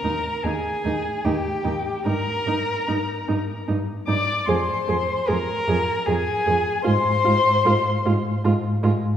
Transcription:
Already playing: A#4 A#5
0.04 D#2 D#4
0.43 D#2 D#4 G#4 G#5
0.85 D#2 D#4
1.24 D#2 D#4 G4 G5
1.64 D#2 D#4
2.05 G2 D#4 A#4 A#5
2.46 G2 D#4
2.88 G2 D#4
3.28 G2 D#4
3.68 G2 D#4
4.07 G2 D#4 D5 D6
4.45 F2 G#4 C5 C6
4.87 F2 G#4
5.27 F2 G#4 A#4 A#5
5.68 F2 G#4
6.06 F2 G#4 G#5
6.46 F2 G#4
6.84 G#2 F4 C5 C6
7.24 G#2 F4
7.65 G#2 F4
8.06 G#2 F4
8.45 G#2 F4
8.83 G#2 F4

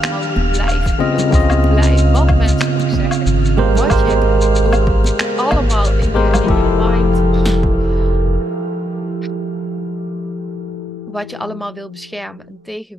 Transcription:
Already playing: D#3 D4 G4 F5 F6
0.03 finger snap, high conga, shaker
0.22 shaker
0.36 D#1, high conga
0.54 shaker
0.68 low woodblock, shaker
0.86 kick, shaker
0.98 C#3 C4 F4 D#5, high conga
1.18 low conga, shaker
1.31 C#2 C#3 C4 F4, kick, shaker
1.35 D#5
1.50 high conga, low woodblock, shaker
1.64 muted conga
1.83 shaker
1.97 shaker
2.15 muted conga, shaker
2.29 kick, low woodblock
2.46 muted conga, shaker
2.61 finger snap, high conga, shaker
2.80 muted conga, shaker
2.92 kick, high conga
3.11 low woodblock, shaker
3.26 G#1, shaker
3.45 shaker
3.57 G#3 G4 A#4 C5, high conga
3.75 low conga, shaker
3.88 G#1 G#3 G4 A#4, kick, low woodblock, shaker
3.92 C5
4.08 high conga, shaker
4.22 muted conga
4.41 shaker
4.55 shaker
4.73 muted conga, low woodblock, shaker
4.87 kick
5.04 muted conga, shaker
5.19 finger snap, high conga, shaker
5.38 shaker
5.51 G#1, kick, high conga, low woodblock
5.70 shaker
5.85 shaker
6.02 kick, shaker
6.14 G#3 G4 A#4 C5, high conga
6.34 low conga, low woodblock, shaker
6.44 F3 E4
6.48 F1 G4 A4, kick
7.46 snare
7.63 kick

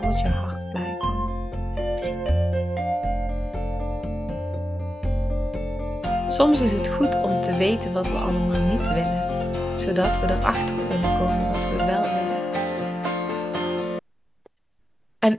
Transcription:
Already playing: C4
0.03 F1 F2 G4 F5
0.14 A4
0.26 F2 C4 G5
0.52 F3
0.76 F4 A5
1.01 F1 C3 C4 C6
1.28 F4
1.52 F1 F3 A4
1.77 F4 D5
2.02 F1 F2 A4 C5
2.26 F2 C4 D5
2.53 F3 C5
2.77 D4 F5
3.03 F1 F2 C4
3.29 D4
3.53 F1 F3 A4
3.79 D4
4.03 F1 F2 A4
4.29 F2 C4
4.54 F3
4.79 D4
5.03 F1 F2 C4
5.30 D4
5.54 F1 F3 A4
5.79 D4
6.03 F1 F2 C3 F3 A3 C4 F4 F5
6.28 F3 A3 C4 F4
6.52 F1 F2 C3 F3 A3 C4 F4 A4 A5
6.78 F3 A3 C4 F4
7.03 F1 F3 A3 C4 F4 F5
7.28 C3 F3 A3 C4 F4 A4
7.53 F2 C3 F3 A3 C4 F4 G5
7.79 F3 A3 C4 F4
8.03 F1 F2 C3 F3 A3 C4 F4 A5
8.28 F3 A3 C4 F4
8.53 F1 F2 C3 F3 A3 C4 F4 A4 G5
8.78 F3 A3 C4 F4 F5
9.03 F1 F3 A3 C4 F4
9.28 C3 F3 A3 C4 F4 G4
9.40 A4 E5
9.53 F2 C3 F3 A3 C4 F4
9.78 F3 A3 C4 F4
10.03 F1 F2 C3 F3 A3 D4 F4 A4 C5 F5
10.28 F3 A3 A#3 D4 F4
10.41 C4
10.53 F1 F2 C3 F3 A3 D4 F4 G4 A4 C5 A5
10.78 F3 A3 A#3 D4 F4
10.91 C4
11.03 F1 F3 A3 D4 F4 A4 C5 F5
11.27 F2 F3 A3 D4 F4 G4 A4 C5
11.40 A4
11.53 F2 C3 F3 A3 D4 F4 A4 C5
11.78 F3 A3 D4 F4 F5
12.02 F1 F2 C3 F3 A3 D4 F4 A4 C5
12.29 F3 A3 C4 D4 F4
12.53 F2 C3 F3 A3 D4 F4 G4 A4 C5
12.78 F3 A3 C4 D4 F4
13.03 F3 A3 D4 F4 A4 C5
13.28 F2 F3 A3 D4 F4 A4 C5
13.53 F2 C3 F3 A3 D4 F4 A4 C5
13.78 F3 A3 D4 F4

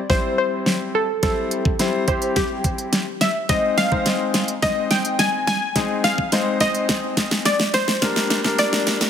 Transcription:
0.09 G3 C4 E4 C5, kick, snare
0.38 C5
0.66 snare
0.95 A4
1.23 G3 C4 E4 A4 C5, kick, snare, closed hi-hat
1.51 closed hi-hat
1.65 kick
1.79 G3 C4 E4 C5, snare, closed hi-hat
2.08 G3 C4 E4 G4 C5, kick, closed hi-hat
2.22 closed hi-hat
2.36 G4, kick, snare, closed hi-hat
2.64 kick, closed hi-hat
2.78 closed hi-hat
2.93 snare, closed hi-hat
3.21 E5, snare, closed hi-hat
3.49 G#3 C4 D#4 C5 D#5, kick, snare, closed hi-hat
3.78 F5, snare, closed hi-hat
3.91 G#3 C4 D#4 C5, kick
4.06 snare, closed hi-hat
4.34 snare, closed hi-hat
4.48 closed hi-hat
4.62 G#3 C4 D#4 D#5, kick, snare, closed hi-hat
4.91 G5, snare, closed hi-hat
5.05 closed hi-hat
5.19 G#5, snare, closed hi-hat
5.47 G#5, snare, closed hi-hat
5.75 G#3 C4 D#4 G#4, kick, snare, closed hi-hat
6.04 F5, snare, closed hi-hat
6.18 kick
6.32 G#3 C4 D#4 C5, snare, closed hi-hat
6.60 G#3 C4 D#4 C5 D#5, kick, snare, closed hi-hat
6.75 closed hi-hat
6.89 kick, snare, closed hi-hat
7.17 kick, snare, closed hi-hat
7.31 snare, closed hi-hat
7.45 D5, snare, closed hi-hat
7.60 snare
7.74 C5, snare, closed hi-hat
7.88 snare
8.02 G3 A#3 D4 A#4, kick, snare, closed hi-hat
8.16 snare
8.30 snare, closed hi-hat
8.44 G3 A#3 D4 A#4, kick, snare
8.59 D5, snare, closed hi-hat
8.73 snare
8.87 snare, closed hi-hat
9.01 snare, closed hi-hat

